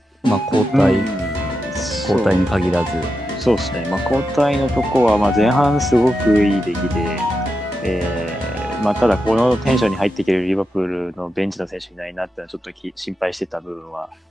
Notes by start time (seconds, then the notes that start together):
0.24 G#5, snare
0.52 A5, snare
0.61 G#5
0.67 F5
0.79 A3 C4 E4 A4 B4 C5 E5 A5, kick, cross-stick, ride
0.93 C4 E4 B4 C5 A5
1.06 muted cavaquinho stroke, cross-stick, ride
1.19 E5, kick, ride
1.34 E3 C4 E4 A4 B4 C5 A5, kick, cross-stick, ride
1.50 B4 C5 A5, cross-stick
1.62 C4 E4 A4 B4 C5 D5 A5, ride
1.75 B4 C5 A5, kick, cross-stick, ride
1.90 A3 C4 E4 A4 B4 C5 A5, kick, ride
2.06 B4 C5 A5, cross-stick
2.18 muted cavaquinho stroke, ride
2.30 C4 E4 B4 C5 A5, kick, cross-stick, ride
2.46 E3 G#5, kick, ride
2.61 B4 C5 A5, cross-stick
2.73 C4 E4 A4 B4 C5 A5, ride
2.86 B4 C5 F5 A5, kick, cross-stick, ride
3.02 F3 C4 D4 A4 D5 E5 F5, kick, cross-stick, ride
3.17 C4 D4 A4 D5 F5
3.29 muted cavaquinho stroke, cross-stick, ride
3.41 E5, kick, ride
3.57 C3 C4 D4 A4 D5 F5, kick, cross-stick, ride
3.72 A4 D5 F5, cross-stick
3.83 C4 D4 A4 D5 F5, ride
3.97 A4 D5 F5, kick, cross-stick, ride
4.13 F3 C4 D4 A4 C5 D5 F5, kick, ride
4.28 A4 D5 F5, cross-stick
4.40 muted cavaquinho stroke, ride
4.52 C4 D4 A4 D5 F5, kick, cross-stick, ride
4.68 C3 F5, kick, ride
4.82 A4 D5 F5 A5, cross-stick
4.94 C4 D4 A4 D5 F5, ride
5.08 A4 D5 F5 G#5, kick, cross-stick, ride
5.23 B2 F#3 B3 D#4 F#4 B4 D#5 F#5, kick, cross-stick, ride
5.37 F#3 B3 D#4 D#5 F#5
5.41 B4
5.51 muted cavaquinho stroke, cross-stick, ride
5.63 F#5, kick, ride
5.78 F#2 F#3 B3 D#4 F#4 B4 D#5 F#5, kick, cross-stick, ride
5.94 B4 D#5 F#5, cross-stick
6.06 F#3 B3 D#4 F#4 B4 D#5 F#5, ride
6.19 B4 D#5 F#5, kick, cross-stick, ride
6.34 B2 F#3 B3 D#4 F#4 B4 D#5 F#5, kick, ride
6.49 B4 D#5 F5 F#5, cross-stick
6.62 muted cavaquinho stroke, ride
6.73 F#3 B3 D#4 B4 D#5 F#5, kick, cross-stick, ride
6.89 F#2 G#5, kick, ride
7.05 B4 D#5 F#5, cross-stick
7.16 F#3 B3 D#4 F#4 B4 D#5 F#5 A#5, ride
7.30 B4 D#5 F#5, kick, cross-stick, ride
7.45 E3 B3 E4 G#4 B4 E5, kick, cross-stick, ride
7.60 B3 E4 G#4 B4 E5
7.72 D5, muted cavaquinho stroke, cross-stick, ride
7.85 kick, ride
8.00 B2 B3 E4 G#4 B4 E5, kick, cross-stick, ride
8.16 E5, cross-stick
8.26 B3 E4 G#4 B4 E5, ride
8.30 E5
8.39 G#4 B4 E5, kick, cross-stick, ride
8.54 E3 B3 E4 G#4 B4 E5 G#5, kick, ride
8.70 G#4 B4 E5, cross-stick
8.82 muted cavaquinho stroke, ride
8.94 B3 E4 G#4 B4 E5, kick, cross-stick, ride
9.10 B2, kick, ride
9.25 G#4 B4 E5, cross-stick
9.37 B3 E4 G#4 B4 E5, ride
9.51 G#4 B4 E5, kick, cross-stick, ride
9.65 A3 C4 E4 A4 B4 C5 A5 C6, kick, snare, open hi-hat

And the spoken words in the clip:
まあ、交代、うん交代に限らず。そうですね、まあ、交代のとこは、まあ、前半すごくいい出来で、えーまあ、ただ、このテンションに入っていけるリバプールのベンチの選手いないなってのはちょっとき心配してた部分は